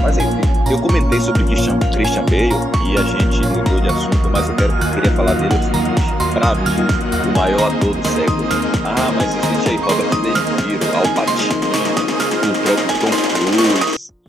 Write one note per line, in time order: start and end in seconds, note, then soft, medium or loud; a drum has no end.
0.00 1.32 A#2 medium
0.00 1.32 F3 medium
0.00 0.29 A#3 medium
0.00 1.32 A#3 medium
0.00 7.31 A#3 medium
0.00 0.29 C#4 medium
0.00 1.33 C#4 medium
0.00 3.62 C#4 medium
0.00 0.29 F4 medium
0.00 1.33 F4 medium
0.00 0.29 C#5 medium
0.00 7.31 C#5 medium
0.00 0.21 F5 medium
0.00 0.29 F5 loud
0.08 closed hi-hat soft
0.20 0.37 A#1 medium
0.20 0.67 G#5 medium
0.20 open hi-hat loud
0.31 0.59 A#3 medium
0.31 0.59 C#4 medium
0.31 0.59 F4 medium
0.31 0.59 C#5 medium
0.31 0.59 F5 medium
0.31 closed hi-hat soft
0.43 0.60 A#1 medium
0.43 kick loud
0.43 snare soft
0.43 closed hi-hat medium
0.54 closed hi-hat soft
0.66 0.83 A#1 medium
0.66 0.98 A#3 medium
0.66 0.98 C#4 medium
0.66 0.98 F4 medium
0.66 0.98 C#5 medium
0.66 0.98 F5 medium
0.66 0.90 A#5 medium
0.66 open hi-hat loud
0.78 closed hi-hat soft
0.89 1.06 A#1 loud
0.89 1.13 C#6 loud
0.89 kick loud
0.89 snare soft
0.89 closed hi-hat medium
1.01 1.32 A#3 medium
1.01 1.32 C#4 medium
1.01 1.32 F4 medium
1.01 1.32 C#5 medium
1.01 1.32 A#5 loud
1.01 closed hi-hat soft
1.12 1.29 A#1 medium
1.12 1.55 F6 loud
1.12 open hi-hat loud
1.24 closed hi-hat soft
1.35 1.44 A#1 loud
1.35 1.78 A#2 medium
1.35 1.78 F3 medium
1.35 1.56 A#3 medium
1.35 1.79 A#3 medium
1.35 1.56 C#4 medium
1.35 1.79 C#4 medium
1.35 1.56 F4 medium
1.35 1.79 F4 loud
1.35 1.56 C#5 medium
1.35 1.56 F5 medium
1.35 kick loud
1.35 snare soft
1.35 closed hi-hat medium
1.47 closed hi-hat soft
1.58 1.67 A#1 loud
1.58 1.79 A#3 medium
1.58 1.79 C#4 medium
1.58 1.79 F4 medium
1.58 1.79 C#5 medium
1.58 1.79 F5 loud
1.58 open hi-hat loud
1.70 1.78 A#1 medium
1.70 closed hi-hat soft
1.80 1.90 A#1 loud
1.80 2.93 A#2 medium
1.80 2.94 F3 medium
1.80 2.13 A#3 medium
1.80 2.94 A#3 medium
1.80 2.13 C#4 medium
1.80 2.94 C#4 medium
1.80 2.13 F4 medium
1.80 2.95 F4 loud
1.80 2.13 C#5 medium
1.80 2.13 F5 loud
1.80 2.03 F5 medium
1.80 kick loud
1.80 snare medium
1.80 closed hi-hat medium
1.93 closed hi-hat soft
2.04 2.21 A#1 medium
2.04 2.52 G#5 medium
2.04 open hi-hat loud
2.16 2.44 A#3 medium
2.16 2.44 C#4 medium
2.16 2.44 F4 medium
2.16 2.44 C#5 medium
2.16 2.44 F5 medium
2.16 closed hi-hat soft
2.28 2.44 A#1 medium
2.28 kick loud
2.28 snare medium
2.28 closed hi-hat medium
2.39 closed hi-hat soft
2.51 2.67 A#1 medium
2.51 2.82 A#3 medium
2.51 2.82 C#4 medium
2.51 2.82 F4 medium
2.51 2.82 C#5 medium
2.51 2.82 F5 medium
2.51 2.74 A#5 medium
2.51 open hi-hat loud
2.62 closed hi-hat soft
2.74 2.90 A#1 loud
2.74 2.97 C#6 loud
2.74 kick loud
2.74 snare medium
2.74 closed hi-hat medium
2.85 3.17 A#3 loud
2.85 3.17 C#4 medium
2.85 3.17 F4 medium
2.85 3.17 C#5 medium
2.85 3.17 A#5 loud
2.85 closed hi-hat soft
2.96 3.13 A#1 medium
2.96 3.17 A#2 medium
2.96 3.17 F3 medium
2.96 3.17 A#3 medium
2.96 3.17 C#4 medium
2.96 3.17 F4 medium
2.96 3.40 F6 loud
2.96 open hi-hat loud
3.08 closed hi-hat soft
3.19 3.28 A#1 loud
3.19 3.63 A#2 medium
3.19 3.63 F3 medium
3.19 3.40 A#3 medium
3.19 3.63 A#3 medium
3.19 3.40 C#4 medium
3.19 3.63 C#4 medium
3.19 3.40 F4 medium
3.19 3.64 F4 medium
3.19 3.40 C#5 medium
3.19 3.40 F5 medium
3.19 kick loud
3.19 snare medium
3.19 closed hi-hat medium
3.31 closed hi-hat soft
3.43 3.51 A#1 loud
3.43 3.63 A#3 medium
3.43 3.63 C#4 medium
3.43 3.63 F4 medium
3.43 3.63 C#5 medium
3.43 3.63 F5 loud
3.43 open hi-hat loud
3.54 3.63 A#1 medium
3.54 closed hi-hat soft
3.65 7.32 D#3 medium
3.65 5.01 F#3 medium
3.65 7.32 F#3 medium
3.65 5.02 A#3 medium
3.65 3.98 A#3 medium
3.65 5.02 D#4 medium
3.65 3.98 F4 medium
3.65 3.98 F#4 medium
3.65 3.98 D#5 medium
3.65 3.98 F5 loud
3.65 5.02 F5 loud
3.65 3.90 A#5 medium
3.65 kick loud
3.65 snare medium
3.65 closed hi-hat medium
3.78 closed hi-hat soft
3.89 4.06 D#2 medium
3.89 4.37 C#6 medium
3.89 open hi-hat loud
4.01 4.28 A#3 medium
4.01 4.28 F4 medium
4.01 4.28 F#4 medium
4.01 4.28 D#5 medium
4.01 4.28 F5 medium
4.01 closed hi-hat soft
4.12 4.29 D#2 medium
4.12 kick loud
4.12 snare medium
4.12 closed hi-hat medium
4.24 closed hi-hat soft
4.35 4.52 D#2 medium
4.35 4.67 A#3 medium
4.35 4.67 F4 medium
4.35 4.67 F#4 medium
4.35 4.67 D#5 medium
4.35 4.67 F5 medium
4.35 4.59 D#6 medium
4.35 open hi-hat loud
4.47 closed hi-hat soft
4.58 4.75 D#2 loud
4.58 4.82 F6 loud
4.58 kick loud
4.58 snare medium
4.58 closed hi-hat medium
4.70 5.02 A#3 loud
4.70 5.02 F4 medium
4.70 5.02 F#4 medium
4.70 5.02 D#5 medium
4.70 5.02 G#5 loud
4.70 closed hi-hat soft
4.81 4.98 D#2 medium
4.81 5.24 F#6 loud
4.81 open hi-hat loud
4.93 closed hi-hat soft
5.04 5.13 D#2 loud
5.04 5.48 F#3 medium
5.04 5.48 A#3 medium
5.04 5.25 A#3 medium
5.04 5.48 D#4 medium
5.04 5.25 F4 medium
5.04 5.48 F4 loud
5.04 5.25 F#4 medium
5.04 5.25 D#5 medium
5.04 5.25 F5 medium
5.04 kick loud
5.04 snare medium
5.04 closed hi-hat medium
5.16 closed hi-hat soft
5.28 5.36 D#2 loud
5.28 5.48 A#3 loud
5.28 5.48 F4 medium
5.28 5.48 F#4 medium
5.28 5.48 D#5 medium
5.28 5.48 F5 loud
5.28 open hi-hat loud
5.39 5.47 D#2 medium
5.39 closed hi-hat soft
5.49 5.59 D#2 loud
5.49 6.63 F#3 medium
5.49 6.63 A#3 medium
5.49 5.83 A#3 medium
5.49 6.63 D#4 medium
5.49 5.83 F4 medium
5.49 5.83 F#4 medium
5.49 5.83 D#5 medium
5.49 5.83 F5 loud
5.49 6.64 F5 loud
5.49 5.74 F#5 medium
5.49 kick loud
5.49 snare medium
5.49 closed hi-hat medium
5.62 closed hi-hat soft
5.74 5.90 D#2 medium
5.74 6.17 A#5 medium
5.74 open hi-hat loud
5.85 6.13 A#3 medium
5.85 6.13 F4 medium
5.85 6.13 F#4 medium
5.85 6.13 D#5 medium
5.85 6.13 F5 medium
5.85 closed hi-hat soft
5.97 6.14 D#2 medium
5.97 kick loud
5.97 snare medium
5.97 closed hi-hat medium
6.08 closed hi-hat soft
6.20 6.37 D#2 medium
6.20 6.52 A#3 medium
6.20 6.52 F4 medium
6.20 6.52 F#4 medium
6.20 6.52 D#5 medium
6.20 6.52 F5 medium
6.20 6.44 C6 medium
6.20 open hi-hat loud
6.32 closed hi-hat soft
6.43 6.60 D#2 loud
6.43 6.53 D#6 loud
6.43 kick loud
6.43 snare medium
6.43 closed hi-hat medium
6.54 6.86 A#3 loud
6.54 6.86 F4 medium
6.54 6.86 F#4 medium
6.54 6.86 D#5 medium
6.54 6.86 G#5 loud
6.54 closed hi-hat soft
6.66 6.83 D#2 medium
6.66 7.09 F6 loud
6.66 open hi-hat loud
6.76 7.32 F#3 medium
6.76 7.32 A#3 medium
6.76 7.33 D#4 medium
6.76 7.33 F4 medium
6.76 closed hi-hat soft
6.89 6.97 D#2 loud
6.89 7.09 A#3 medium
6.89 7.09 F4 medium
6.89 7.09 F#4 medium
6.89 7.09 D#5 medium
6.89 7.09 F#5 medium
6.89 kick loud
6.89 snare medium
6.89 closed hi-hat medium
7.01 closed hi-hat soft
7.12 7.21 D#2 loud
7.12 7.33 A#3 medium
7.12 7.32 F4 medium
7.12 7.32 F#4 medium
7.12 7.32 D#5 medium
7.12 7.32 F#5 medium
7.12 open hi-hat loud
7.24 7.32 D#2 medium
7.24 closed hi-hat soft
7.34 7.44 D#2 loud
7.34 8.25 D#3 medium
7.34 8.25 G#3 medium
7.34 13.97 G#3 medium
7.34 11.01 A#3 medium
7.34 8.26 A#3 medium
7.34 7.67 A#3 medium
7.34 11.01 C4 medium
7.34 8.26 C4 medium
7.34 7.67 D#4 medium
7.34 8.26 D#4 medium
7.34 7.67 G#4 medium
7.34 7.67 C5 medium
7.34 7.67 D#5 loud
7.34 7.57 G#5 medium
7.34 kick loud
7.34 snare medium
7.34 closed hi-hat medium
7.34 riser medium
7.47 closed hi-hat soft
7.58 7.75 D#2 medium
7.58 8.06 A#5 medium
7.58 snare medium
7.58 open hi-hat loud
7.70 7.98 A#3 medium
7.70 7.98 D#4 medium
7.70 7.98 G#4 medium
7.70 7.98 C5 medium
7.70 7.98 D#5 medium
7.70 closed hi-hat soft
7.81 7.98 D#2 medium
7.81 kick loud
7.81 snare medium
7.81 closed hi-hat medium
7.93 closed hi-hat soft
8.04 8.21 D#2 medium
8.04 8.26 A#3 medium
8.04 8.26 D#4 medium
8.04 8.26 G#4 medium
8.04 8.26 C5 medium
8.04 8.26 D#5 medium
8.04 8.28 C6 medium
8.04 snare medium
8.04 open hi-hat loud
8.16 closed hi-hat soft
8.26 8.44 D#2 loud
8.26 9.17 D#3 medium
8.26 9.18 G#3 medium
8.26 8.59 A#3 medium
8.26 9.18 A#3 medium
8.26 9.18 C4 medium
8.26 8.59 D#4 medium
8.26 9.19 D#4 medium
8.26 8.59 G#4 medium
8.26 8.59 C5 medium
8.26 8.59 D#5 loud
8.26 8.51 D#6 loud
8.26 kick loud
8.26 snare medium
8.26 closed hi-hat medium
8.39 closed hi-hat soft
8.51 8.67 D#2 medium
8.51 8.94 F6 loud
8.51 snare medium
8.51 open hi-hat loud
8.62 8.90 A#3 medium
8.62 8.90 D#4 medium
8.62 8.90 G#4 medium
8.62 8.90 C5 medium
8.62 8.90 D#5 medium
8.62 closed hi-hat soft
8.74 8.82 D#2 loud
8.74 kick loud
8.74 snare medium
8.74 closed hi-hat medium
8.85 closed hi-hat soft
8.97 9.05 D#2 loud
8.97 9.18 A#3 medium
8.97 9.18 D#4 medium
8.97 9.18 G#4 medium
8.97 9.18 C5 medium
8.97 9.18 D#5 medium
8.97 snare medium
8.97 open hi-hat loud
9.08 9.17 D#2 medium
9.08 closed hi-hat soft
9.19 9.28 D#2 loud
9.19 10.09 D#3 medium
9.19 10.10 G#3 medium
9.19 9.52 A#3 medium
9.19 10.10 A#3 medium
9.19 10.11 C4 medium
9.19 9.52 D#4 medium
9.19 10.11 D#4 medium
9.19 9.52 G#4 medium
9.19 9.52 C5 medium
9.19 9.52 D#5 loud
9.19 9.44 G#5 medium
9.19 kick loud
9.19 snare medium
9.19 closed hi-hat medium
9.31 closed hi-hat soft
9.43 9.60 D#2 medium
9.43 9.85 A#5 medium
9.43 snare medium
9.43 open hi-hat loud
9.54 9.82 A#3 medium
9.54 9.82 D#4 medium
9.54 9.82 G#4 medium
9.54 9.82 C5 medium
9.54 9.82 D#5 medium
9.54 closed hi-hat soft
9.66 9.83 D#2 medium
9.66 kick loud
9.66 snare medium
9.66 closed hi-hat medium
9.78 closed hi-hat soft
9.83 9.89 C#6 medium
9.89 10.06 D#2 medium
9.89 10.10 A#3 medium
9.89 10.10 D#4 medium
9.89 10.10 G#4 medium
9.89 10.10 C5 medium
9.89 10.10 D#5 medium
9.89 10.13 C6 medium
9.89 snare medium
9.89 open hi-hat loud
10.01 closed hi-hat soft
10.11 10.29 D#2 loud
10.11 11.02 D#3 medium
10.11 11.02 G#3 medium
10.11 10.44 A#3 medium
10.11 11.03 A#3 medium
10.11 11.03 C4 medium
10.11 10.44 D#4 medium
10.11 11.03 D#4 medium
10.11 10.44 G#4 medium
10.11 10.44 C5 medium
10.11 10.44 D#5 loud
10.11 10.36 D#6 loud
10.11 kick loud
10.11 snare medium
10.11 closed hi-hat medium
10.24 closed hi-hat soft
10.35 10.52 D#2 medium
10.35 10.78 F6 loud
10.35 snare medium
10.35 open hi-hat loud
10.47 10.74 A#3 medium
10.47 10.74 D#4 medium
10.47 10.74 G#4 medium
10.47 10.74 C5 medium
10.47 10.74 D#5 medium
10.47 closed hi-hat soft
10.58 10.67 D#2 loud
10.58 kick loud
10.58 snare medium
10.58 closed hi-hat medium
10.70 closed hi-hat soft
10.81 10.90 D#2 loud
10.81 11.03 A#3 medium
10.81 11.03 D#4 medium
10.81 11.03 G#4 medium
10.81 11.03 C5 medium
10.81 11.03 D#5 medium
10.81 snare medium
10.81 open hi-hat loud
10.93 11.01 D#2 medium
10.93 closed hi-hat soft
11.03 11.13 C#2 loud
11.03 13.97 C#3 medium
11.03 11.48 D#3 medium
11.03 11.48 G#3 medium
11.03 11.49 A#3 medium
11.03 11.36 A#3 medium
11.03 11.49 C4 medium
11.03 11.36 D#4 medium
11.03 13.97 D#4 medium
11.03 11.49 D#4 medium
11.03 13.97 F4 medium
11.03 11.36 G#4 medium
11.03 11.36 C5 medium
11.03 11.36 D#5 loud
11.03 11.28 G#5 medium
11.03 kick loud
11.03 snare medium
11.03 closed hi-hat medium
11.16 snare medium
11.16 closed hi-hat soft
11.27 11.44 C#2 medium
11.27 11.75 C6 medium
11.27 snare medium
11.27 open hi-hat loud
11.39 11.49 A#3 medium
11.39 11.49 D#4 medium
11.39 11.49 G#4 medium
11.39 11.49 C5 medium
11.39 11.49 D#5 medium
11.39 snare medium
11.39 closed hi-hat soft
11.49 11.67 C#2 medium
11.49 11.94 D#3 medium
11.49 11.95 G#3 medium
11.49 11.82 A#3 medium
11.49 11.95 A#3 medium
11.49 11.95 C4 medium
11.49 11.82 D#4 medium
11.49 11.96 D#4 loud
11.49 11.82 G#4 medium
11.49 11.82 C5 medium
11.49 11.82 D#5 loud
11.49 kick loud
11.49 snare medium
11.49 closed hi-hat medium
11.62 snare medium
11.62 closed hi-hat soft
11.74 11.90 C#2 medium
11.74 11.97 C#6 medium
11.74 snare loud
11.74 open hi-hat loud
11.85 11.95 A#3 medium
11.85 11.95 D#4 medium
11.85 11.95 G#4 medium
11.85 11.95 C5 medium
11.85 11.95 D#5 medium
11.85 snare medium
11.85 closed hi-hat soft
11.96 12.13 C#2 loud
11.96 12.40 D#3 medium
11.96 12.41 G#3 medium
11.96 12.41 A#3 medium
11.96 12.29 A#3 loud
11.96 12.41 C4 medium
11.96 12.29 D#4 medium
11.96 12.42 D#4 loud
11.96 12.29 G#4 medium
11.96 12.29 C5 medium
11.96 12.29 D#5 loud
11.96 12.21 D#6 loud
11.96 kick loud
11.96 snare loud
11.96 closed hi-hat medium
12.08 snare medium
12.08 closed hi-hat soft
12.20 12.37 C#2 medium
12.20 12.63 F6 loud
12.20 snare loud
12.20 open hi-hat loud
12.31 12.41 A#3 medium
12.31 12.41 D#4 medium
12.31 12.41 G#4 medium
12.31 12.41 C5 medium
12.31 12.41 D#5 medium
12.31 snare medium
12.31 closed hi-hat soft
12.42 12.51 C#2 loud
12.42 12.86 D#3 medium
12.42 12.87 G#3 medium
12.42 12.75 A#3 medium
12.42 12.87 A#3 medium
12.42 12.88 C4 medium
12.42 12.75 D#4 medium
12.42 12.88 D#4 loud
12.42 12.75 G#4 medium
12.42 12.75 C5 medium
12.42 12.75 D#5 loud
12.42 kick loud
12.42 snare loud
12.42 closed hi-hat medium
12.54 snare medium
12.54 closed hi-hat soft
12.66 12.74 C#2 loud
12.66 snare loud
12.66 open hi-hat loud
12.77 12.86 C#2 medium
12.77 12.87 A#3 medium
12.77 12.87 D#4 medium
12.77 12.87 G#4 medium
12.77 12.87 C5 medium
12.77 12.87 D#5 medium
12.77 snare medium
12.77 closed hi-hat soft
12.88 12.97 C#2 loud
12.88 13.09 D#3 medium
12.88 13.10 G#3 medium
12.88 13.10 A#3 medium
12.88 13.11 C4 medium
12.88 13.10 D#4 medium
12.88 13.11 D#4 loud
12.88 13.10 G#4 medium
12.88 13.10 C5 medium
12.88 13.10 D#5 loud
12.88 13.13 G#5 medium
12.88 kick loud
12.88 snare loud
12.88 closed hi-hat medium
12.95 snare medium
13.01 snare medium
13.01 closed hi-hat soft
13.06 snare medium
13.11 13.29 C#2 medium
13.11 13.33 D#3 medium
13.11 13.33 G#3 medium
13.11 13.33 A#3 medium
13.11 13.34 C4 medium
13.11 13.33 D#4 medium
13.11 13.34 D#4 loud
13.11 13.33 G#4 medium
13.11 13.33 C5 medium
13.11 13.33 D#5 loud
13.11 13.55 C6 loud
13.11 snare loud
13.11 open hi-hat loud
13.18 snare medium
13.24 snare medium
13.24 closed hi-hat soft
13.29 snare medium
13.34 13.52 C#2 medium
13.34 13.56 D#3 medium
13.34 13.56 G#3 medium
13.34 13.56 A#3 medium
13.34 13.56 A#3 loud
13.34 13.57 C4 medium
13.34 13.56 D#4 medium
13.34 13.57 D#4 loud
13.34 13.56 G#4 medium
13.34 13.56 C5 medium
13.34 13.56 D#5 loud
13.34 kick loud
13.34 snare loud
13.34 closed hi-hat medium
13.41 snare medium
13.47 snare medium
13.47 closed hi-hat soft
13.52 snare loud
13.57 13.75 C#2 medium
13.57 13.79 D#3 medium
13.57 13.79 G#3 medium
13.57 13.80 A#3 medium
13.57 13.80 C4 medium
13.57 13.80 D#4 medium
13.57 13.80 D#4 loud
13.57 13.80 G#4 medium
13.57 13.80 C5 medium
13.57 13.80 D#5 loud
13.57 13.82 C#6 medium
13.57 snare loud
13.57 open hi-hat loud
13.64 snare loud
13.70 snare medium
13.70 closed hi-hat soft
13.76 snare loud
13.80 13.97 C#2 medium
13.80 13.97 D#3 medium
13.80 13.97 G#3 medium
13.80 13.97 A#3 loud
13.80 13.97 A#3 medium
13.80 13.97 C4 medium
13.80 13.97 D#4 medium
13.80 13.97 D#4 loud
13.80 13.97 G#4 medium
13.80 13.97 C5 medium
13.80 13.97 D#5 loud
13.80 13.97 D#6 loud
13.80 kick loud
13.80 snare loud
13.80 closed hi-hat medium
13.87 snare medium
13.93 snare medium
13.93 closed hi-hat soft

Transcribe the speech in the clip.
Mas enfim, eu comentei sobre Christian, Christian Bale e a gente mudou de assunto, mas eu quero, queria falar dele é o seguinte, Pra mim, o maior ator do século. Ah, mas existe aí Robert De Niro, Al Pacino, o próprio Tom Cruise,